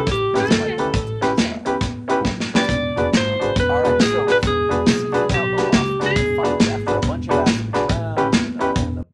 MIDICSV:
0, 0, Header, 1, 5, 480
1, 0, Start_track
1, 0, Tempo, 434783
1, 1033, Time_signature, 4, 2, 24, 8
1, 9968, End_track
2, 0, Start_track
2, 0, Title_t, "Electric slide guitar"
2, 0, Program_c, 0, 29
2, 0, Note_on_c, 0, 69, 95
2, 114, Note_off_c, 0, 69, 0
2, 127, Note_on_c, 0, 67, 85
2, 419, Note_off_c, 0, 67, 0
2, 442, Note_on_c, 0, 69, 71
2, 1333, Note_off_c, 0, 69, 0
2, 2832, Note_on_c, 0, 74, 93
2, 3417, Note_off_c, 0, 74, 0
2, 3500, Note_on_c, 0, 72, 93
2, 3964, Note_off_c, 0, 72, 0
2, 3971, Note_on_c, 0, 71, 89
2, 4439, Note_off_c, 0, 71, 0
2, 4443, Note_on_c, 0, 68, 84
2, 4742, Note_off_c, 0, 68, 0
2, 4766, Note_on_c, 0, 71, 76
2, 4821, Note_off_c, 0, 71, 0
2, 4937, Note_on_c, 0, 68, 91
2, 5823, Note_off_c, 0, 68, 0
2, 5898, Note_on_c, 0, 67, 86
2, 6348, Note_off_c, 0, 67, 0
2, 6362, Note_on_c, 0, 67, 77
2, 6630, Note_off_c, 0, 67, 0
2, 6691, Note_on_c, 0, 68, 78
2, 7574, Note_off_c, 0, 68, 0
2, 9968, End_track
3, 0, Start_track
3, 0, Title_t, "Upright piano"
3, 0, Program_c, 1, 0
3, 376, Note_on_c, 1, 61, 73
3, 378, Note_on_c, 1, 64, 71
3, 384, Note_on_c, 1, 67, 71
3, 395, Note_on_c, 1, 71, 84
3, 464, Note_off_c, 1, 61, 0
3, 465, Note_off_c, 1, 64, 0
3, 468, Note_off_c, 1, 67, 0
3, 473, Note_off_c, 1, 71, 0
3, 859, Note_on_c, 1, 61, 69
3, 869, Note_on_c, 1, 67, 59
3, 870, Note_on_c, 1, 64, 63
3, 875, Note_on_c, 1, 71, 80
3, 946, Note_off_c, 1, 61, 0
3, 951, Note_off_c, 1, 67, 0
3, 952, Note_off_c, 1, 64, 0
3, 954, Note_off_c, 1, 71, 0
3, 1339, Note_on_c, 1, 61, 84
3, 1344, Note_on_c, 1, 64, 76
3, 1348, Note_on_c, 1, 67, 79
3, 1352, Note_on_c, 1, 71, 95
3, 1427, Note_off_c, 1, 61, 0
3, 1430, Note_off_c, 1, 64, 0
3, 1432, Note_off_c, 1, 67, 0
3, 1434, Note_off_c, 1, 71, 0
3, 1822, Note_on_c, 1, 61, 73
3, 1827, Note_on_c, 1, 64, 69
3, 1837, Note_on_c, 1, 67, 74
3, 1844, Note_on_c, 1, 71, 86
3, 1910, Note_off_c, 1, 61, 0
3, 1912, Note_off_c, 1, 64, 0
3, 1917, Note_off_c, 1, 67, 0
3, 1921, Note_off_c, 1, 71, 0
3, 2294, Note_on_c, 1, 61, 84
3, 2304, Note_on_c, 1, 64, 85
3, 2309, Note_on_c, 1, 67, 80
3, 2325, Note_on_c, 1, 71, 97
3, 2387, Note_off_c, 1, 61, 0
3, 2391, Note_off_c, 1, 64, 0
3, 2394, Note_off_c, 1, 67, 0
3, 2402, Note_off_c, 1, 71, 0
3, 2803, Note_on_c, 1, 61, 66
3, 2813, Note_on_c, 1, 64, 60
3, 2815, Note_on_c, 1, 67, 63
3, 2819, Note_on_c, 1, 71, 76
3, 2882, Note_off_c, 1, 61, 0
3, 2887, Note_off_c, 1, 64, 0
3, 2888, Note_off_c, 1, 67, 0
3, 2890, Note_off_c, 1, 71, 0
3, 3269, Note_on_c, 1, 62, 69
3, 3277, Note_on_c, 1, 66, 66
3, 3287, Note_on_c, 1, 68, 64
3, 3290, Note_on_c, 1, 71, 82
3, 3355, Note_off_c, 1, 62, 0
3, 3359, Note_off_c, 1, 66, 0
3, 3364, Note_off_c, 1, 68, 0
3, 3365, Note_off_c, 1, 71, 0
3, 3748, Note_on_c, 1, 62, 67
3, 3758, Note_on_c, 1, 66, 61
3, 3770, Note_on_c, 1, 68, 62
3, 3774, Note_on_c, 1, 71, 67
3, 3834, Note_off_c, 1, 62, 0
3, 3840, Note_off_c, 1, 66, 0
3, 3845, Note_off_c, 1, 68, 0
3, 3848, Note_off_c, 1, 71, 0
3, 4231, Note_on_c, 1, 62, 72
3, 4232, Note_on_c, 1, 66, 67
3, 4247, Note_on_c, 1, 68, 67
3, 4249, Note_on_c, 1, 71, 78
3, 4316, Note_off_c, 1, 62, 0
3, 4316, Note_off_c, 1, 66, 0
3, 4324, Note_off_c, 1, 68, 0
3, 4325, Note_off_c, 1, 71, 0
3, 4708, Note_on_c, 1, 62, 68
3, 4715, Note_on_c, 1, 66, 64
3, 4718, Note_on_c, 1, 68, 68
3, 4726, Note_on_c, 1, 71, 74
3, 4795, Note_off_c, 1, 62, 0
3, 4798, Note_off_c, 1, 66, 0
3, 4799, Note_off_c, 1, 68, 0
3, 4803, Note_off_c, 1, 71, 0
3, 5176, Note_on_c, 1, 62, 75
3, 5187, Note_on_c, 1, 66, 64
3, 5191, Note_on_c, 1, 68, 69
3, 5199, Note_on_c, 1, 71, 77
3, 5268, Note_off_c, 1, 62, 0
3, 5274, Note_off_c, 1, 66, 0
3, 5275, Note_off_c, 1, 68, 0
3, 5280, Note_off_c, 1, 71, 0
3, 5657, Note_on_c, 1, 62, 89
3, 5657, Note_on_c, 1, 66, 76
3, 5670, Note_on_c, 1, 68, 79
3, 5678, Note_on_c, 1, 71, 89
3, 5748, Note_off_c, 1, 62, 0
3, 5748, Note_off_c, 1, 66, 0
3, 5754, Note_off_c, 1, 68, 0
3, 5759, Note_off_c, 1, 71, 0
3, 6151, Note_on_c, 1, 62, 69
3, 6152, Note_on_c, 1, 66, 68
3, 6162, Note_on_c, 1, 68, 64
3, 6164, Note_on_c, 1, 71, 82
3, 6235, Note_off_c, 1, 62, 0
3, 6235, Note_off_c, 1, 66, 0
3, 6240, Note_off_c, 1, 68, 0
3, 6241, Note_off_c, 1, 71, 0
3, 6618, Note_on_c, 1, 62, 72
3, 6624, Note_on_c, 1, 66, 62
3, 6634, Note_on_c, 1, 68, 65
3, 6641, Note_on_c, 1, 71, 72
3, 6708, Note_off_c, 1, 62, 0
3, 6711, Note_off_c, 1, 66, 0
3, 6716, Note_off_c, 1, 68, 0
3, 6719, Note_off_c, 1, 71, 0
3, 7096, Note_on_c, 1, 62, 77
3, 7098, Note_on_c, 1, 66, 69
3, 7111, Note_on_c, 1, 71, 83
3, 7112, Note_on_c, 1, 68, 63
3, 7186, Note_off_c, 1, 62, 0
3, 7187, Note_off_c, 1, 66, 0
3, 7194, Note_off_c, 1, 68, 0
3, 7194, Note_off_c, 1, 71, 0
3, 7578, Note_on_c, 1, 62, 81
3, 7581, Note_on_c, 1, 66, 68
3, 7589, Note_on_c, 1, 71, 87
3, 7590, Note_on_c, 1, 68, 70
3, 7667, Note_off_c, 1, 62, 0
3, 7668, Note_off_c, 1, 66, 0
3, 7672, Note_off_c, 1, 68, 0
3, 7672, Note_off_c, 1, 71, 0
3, 8050, Note_on_c, 1, 62, 90
3, 8059, Note_on_c, 1, 66, 83
3, 8064, Note_on_c, 1, 68, 85
3, 8069, Note_on_c, 1, 71, 97
3, 8142, Note_off_c, 1, 62, 0
3, 8146, Note_off_c, 1, 66, 0
3, 8149, Note_off_c, 1, 68, 0
3, 8152, Note_off_c, 1, 71, 0
3, 8535, Note_on_c, 1, 62, 88
3, 8542, Note_on_c, 1, 68, 77
3, 8545, Note_on_c, 1, 66, 75
3, 8548, Note_on_c, 1, 71, 89
3, 8624, Note_off_c, 1, 62, 0
3, 8628, Note_off_c, 1, 68, 0
3, 8629, Note_off_c, 1, 66, 0
3, 8630, Note_off_c, 1, 71, 0
3, 9015, Note_on_c, 1, 61, 87
3, 9016, Note_on_c, 1, 64, 71
3, 9022, Note_on_c, 1, 67, 81
3, 9031, Note_on_c, 1, 71, 93
3, 9103, Note_off_c, 1, 61, 0
3, 9104, Note_off_c, 1, 64, 0
3, 9107, Note_off_c, 1, 67, 0
3, 9112, Note_off_c, 1, 71, 0
3, 9486, Note_on_c, 1, 61, 77
3, 9487, Note_on_c, 1, 64, 73
3, 9504, Note_on_c, 1, 67, 73
3, 9506, Note_on_c, 1, 71, 93
3, 9578, Note_off_c, 1, 61, 0
3, 9579, Note_off_c, 1, 64, 0
3, 9587, Note_off_c, 1, 67, 0
3, 9589, Note_off_c, 1, 71, 0
3, 9968, End_track
4, 0, Start_track
4, 0, Title_t, "Upright bass"
4, 0, Program_c, 2, 32
4, 76, Note_on_c, 2, 33, 80
4, 291, Note_off_c, 2, 33, 0
4, 368, Note_on_c, 2, 33, 82
4, 491, Note_off_c, 2, 33, 0
4, 536, Note_on_c, 2, 38, 88
4, 758, Note_off_c, 2, 38, 0
4, 857, Note_on_c, 2, 38, 81
4, 978, Note_off_c, 2, 38, 0
4, 1033, Note_on_c, 2, 33, 86
4, 1250, Note_off_c, 2, 33, 0
4, 1354, Note_on_c, 2, 33, 80
4, 1469, Note_off_c, 2, 33, 0
4, 1517, Note_on_c, 2, 40, 88
4, 1734, Note_off_c, 2, 40, 0
4, 1837, Note_on_c, 2, 40, 74
4, 1952, Note_off_c, 2, 40, 0
4, 2005, Note_on_c, 2, 40, 87
4, 2337, Note_off_c, 2, 40, 0
4, 2478, Note_on_c, 2, 42, 82
4, 2695, Note_off_c, 2, 42, 0
4, 2799, Note_on_c, 2, 42, 75
4, 2914, Note_off_c, 2, 42, 0
4, 2967, Note_on_c, 2, 28, 88
4, 3181, Note_off_c, 2, 28, 0
4, 3283, Note_on_c, 2, 28, 85
4, 3396, Note_off_c, 2, 28, 0
4, 3450, Note_on_c, 2, 32, 86
4, 3663, Note_off_c, 2, 32, 0
4, 3768, Note_on_c, 2, 32, 81
4, 3880, Note_off_c, 2, 32, 0
4, 3935, Note_on_c, 2, 28, 87
4, 4147, Note_off_c, 2, 28, 0
4, 4256, Note_on_c, 2, 28, 85
4, 4365, Note_off_c, 2, 28, 0
4, 4403, Note_on_c, 2, 33, 85
4, 4618, Note_off_c, 2, 33, 0
4, 4720, Note_on_c, 2, 33, 79
4, 4835, Note_off_c, 2, 33, 0
4, 4892, Note_on_c, 2, 28, 86
4, 5104, Note_off_c, 2, 28, 0
4, 5197, Note_on_c, 2, 28, 93
4, 5312, Note_off_c, 2, 28, 0
4, 5369, Note_on_c, 2, 35, 92
4, 5581, Note_off_c, 2, 35, 0
4, 5676, Note_on_c, 2, 35, 77
4, 5791, Note_off_c, 2, 35, 0
4, 5846, Note_on_c, 2, 35, 92
4, 6177, Note_off_c, 2, 35, 0
4, 6323, Note_on_c, 2, 37, 86
4, 6537, Note_off_c, 2, 37, 0
4, 6644, Note_on_c, 2, 37, 83
4, 6756, Note_off_c, 2, 37, 0
4, 6802, Note_on_c, 2, 28, 82
4, 7016, Note_off_c, 2, 28, 0
4, 7110, Note_on_c, 2, 28, 79
4, 7226, Note_off_c, 2, 28, 0
4, 7284, Note_on_c, 2, 32, 87
4, 7497, Note_off_c, 2, 32, 0
4, 7594, Note_on_c, 2, 32, 82
4, 7709, Note_off_c, 2, 32, 0
4, 7757, Note_on_c, 2, 28, 85
4, 7972, Note_off_c, 2, 28, 0
4, 8065, Note_on_c, 2, 28, 87
4, 8182, Note_off_c, 2, 28, 0
4, 8246, Note_on_c, 2, 33, 92
4, 8458, Note_off_c, 2, 33, 0
4, 8553, Note_on_c, 2, 33, 85
4, 8667, Note_off_c, 2, 33, 0
4, 8718, Note_on_c, 2, 33, 82
4, 8932, Note_off_c, 2, 33, 0
4, 9027, Note_on_c, 2, 33, 83
4, 9143, Note_off_c, 2, 33, 0
4, 9196, Note_on_c, 2, 40, 89
4, 9410, Note_off_c, 2, 40, 0
4, 9510, Note_on_c, 2, 40, 81
4, 9624, Note_off_c, 2, 40, 0
4, 9670, Note_on_c, 2, 28, 89
4, 9968, Note_off_c, 2, 28, 0
4, 9968, End_track
5, 0, Start_track
5, 0, Title_t, "Drums"
5, 73, Note_on_c, 9, 42, 77
5, 75, Note_on_c, 9, 36, 107
5, 78, Note_on_c, 9, 38, 29
5, 183, Note_off_c, 9, 42, 0
5, 186, Note_off_c, 9, 36, 0
5, 188, Note_off_c, 9, 38, 0
5, 391, Note_on_c, 9, 42, 58
5, 396, Note_on_c, 9, 38, 32
5, 502, Note_off_c, 9, 42, 0
5, 506, Note_off_c, 9, 38, 0
5, 556, Note_on_c, 9, 42, 81
5, 561, Note_on_c, 9, 38, 108
5, 667, Note_off_c, 9, 42, 0
5, 671, Note_off_c, 9, 38, 0
5, 863, Note_on_c, 9, 42, 63
5, 974, Note_off_c, 9, 42, 0
5, 1034, Note_on_c, 9, 42, 83
5, 1035, Note_on_c, 9, 36, 112
5, 1145, Note_off_c, 9, 36, 0
5, 1145, Note_off_c, 9, 42, 0
5, 1350, Note_on_c, 9, 42, 62
5, 1355, Note_on_c, 9, 38, 26
5, 1461, Note_off_c, 9, 42, 0
5, 1465, Note_off_c, 9, 38, 0
5, 1518, Note_on_c, 9, 42, 78
5, 1522, Note_on_c, 9, 38, 100
5, 1628, Note_off_c, 9, 42, 0
5, 1633, Note_off_c, 9, 38, 0
5, 1830, Note_on_c, 9, 42, 58
5, 1940, Note_off_c, 9, 42, 0
5, 1998, Note_on_c, 9, 42, 79
5, 1999, Note_on_c, 9, 36, 97
5, 2002, Note_on_c, 9, 38, 30
5, 2108, Note_off_c, 9, 42, 0
5, 2109, Note_off_c, 9, 36, 0
5, 2113, Note_off_c, 9, 38, 0
5, 2314, Note_on_c, 9, 42, 64
5, 2424, Note_off_c, 9, 42, 0
5, 2481, Note_on_c, 9, 36, 80
5, 2484, Note_on_c, 9, 38, 57
5, 2592, Note_off_c, 9, 36, 0
5, 2594, Note_off_c, 9, 38, 0
5, 2653, Note_on_c, 9, 38, 63
5, 2764, Note_off_c, 9, 38, 0
5, 2815, Note_on_c, 9, 38, 102
5, 2925, Note_off_c, 9, 38, 0
5, 2967, Note_on_c, 9, 36, 100
5, 2974, Note_on_c, 9, 42, 84
5, 3077, Note_off_c, 9, 36, 0
5, 3085, Note_off_c, 9, 42, 0
5, 3283, Note_on_c, 9, 42, 50
5, 3393, Note_off_c, 9, 42, 0
5, 3457, Note_on_c, 9, 42, 72
5, 3461, Note_on_c, 9, 38, 100
5, 3567, Note_off_c, 9, 42, 0
5, 3572, Note_off_c, 9, 38, 0
5, 3770, Note_on_c, 9, 42, 55
5, 3881, Note_off_c, 9, 42, 0
5, 3931, Note_on_c, 9, 36, 108
5, 3933, Note_on_c, 9, 42, 80
5, 4041, Note_off_c, 9, 36, 0
5, 4044, Note_off_c, 9, 42, 0
5, 4248, Note_on_c, 9, 42, 55
5, 4359, Note_off_c, 9, 42, 0
5, 4410, Note_on_c, 9, 42, 69
5, 4415, Note_on_c, 9, 38, 111
5, 4521, Note_off_c, 9, 42, 0
5, 4525, Note_off_c, 9, 38, 0
5, 4726, Note_on_c, 9, 42, 61
5, 4731, Note_on_c, 9, 38, 32
5, 4837, Note_off_c, 9, 42, 0
5, 4841, Note_off_c, 9, 38, 0
5, 4888, Note_on_c, 9, 36, 115
5, 4889, Note_on_c, 9, 42, 80
5, 4998, Note_off_c, 9, 36, 0
5, 5000, Note_off_c, 9, 42, 0
5, 5204, Note_on_c, 9, 42, 51
5, 5314, Note_off_c, 9, 42, 0
5, 5369, Note_on_c, 9, 42, 88
5, 5373, Note_on_c, 9, 38, 112
5, 5479, Note_off_c, 9, 42, 0
5, 5484, Note_off_c, 9, 38, 0
5, 5677, Note_on_c, 9, 42, 62
5, 5787, Note_off_c, 9, 42, 0
5, 5844, Note_on_c, 9, 42, 88
5, 5846, Note_on_c, 9, 36, 106
5, 5848, Note_on_c, 9, 38, 33
5, 5954, Note_off_c, 9, 42, 0
5, 5956, Note_off_c, 9, 36, 0
5, 5959, Note_off_c, 9, 38, 0
5, 6158, Note_on_c, 9, 42, 70
5, 6162, Note_on_c, 9, 38, 32
5, 6268, Note_off_c, 9, 42, 0
5, 6273, Note_off_c, 9, 38, 0
5, 6319, Note_on_c, 9, 42, 90
5, 6324, Note_on_c, 9, 36, 72
5, 6324, Note_on_c, 9, 38, 106
5, 6430, Note_off_c, 9, 42, 0
5, 6434, Note_off_c, 9, 36, 0
5, 6434, Note_off_c, 9, 38, 0
5, 6636, Note_on_c, 9, 42, 60
5, 6640, Note_on_c, 9, 38, 32
5, 6746, Note_off_c, 9, 42, 0
5, 6751, Note_off_c, 9, 38, 0
5, 6799, Note_on_c, 9, 42, 87
5, 6802, Note_on_c, 9, 36, 106
5, 6909, Note_off_c, 9, 42, 0
5, 6912, Note_off_c, 9, 36, 0
5, 7119, Note_on_c, 9, 42, 58
5, 7229, Note_off_c, 9, 42, 0
5, 7284, Note_on_c, 9, 42, 80
5, 7288, Note_on_c, 9, 38, 108
5, 7394, Note_off_c, 9, 42, 0
5, 7399, Note_off_c, 9, 38, 0
5, 7594, Note_on_c, 9, 42, 52
5, 7704, Note_off_c, 9, 42, 0
5, 7752, Note_on_c, 9, 42, 80
5, 7758, Note_on_c, 9, 36, 99
5, 7862, Note_off_c, 9, 42, 0
5, 7868, Note_off_c, 9, 36, 0
5, 8072, Note_on_c, 9, 42, 61
5, 8183, Note_off_c, 9, 42, 0
5, 8235, Note_on_c, 9, 42, 73
5, 8240, Note_on_c, 9, 38, 113
5, 8346, Note_off_c, 9, 42, 0
5, 8350, Note_off_c, 9, 38, 0
5, 8550, Note_on_c, 9, 42, 57
5, 8554, Note_on_c, 9, 38, 31
5, 8660, Note_off_c, 9, 42, 0
5, 8665, Note_off_c, 9, 38, 0
5, 8713, Note_on_c, 9, 42, 81
5, 8716, Note_on_c, 9, 36, 109
5, 8823, Note_off_c, 9, 42, 0
5, 8826, Note_off_c, 9, 36, 0
5, 9029, Note_on_c, 9, 42, 54
5, 9140, Note_off_c, 9, 42, 0
5, 9190, Note_on_c, 9, 42, 79
5, 9194, Note_on_c, 9, 38, 111
5, 9300, Note_off_c, 9, 42, 0
5, 9305, Note_off_c, 9, 38, 0
5, 9501, Note_on_c, 9, 42, 57
5, 9612, Note_off_c, 9, 42, 0
5, 9668, Note_on_c, 9, 42, 89
5, 9669, Note_on_c, 9, 36, 102
5, 9778, Note_off_c, 9, 42, 0
5, 9780, Note_off_c, 9, 36, 0
5, 9968, End_track
0, 0, End_of_file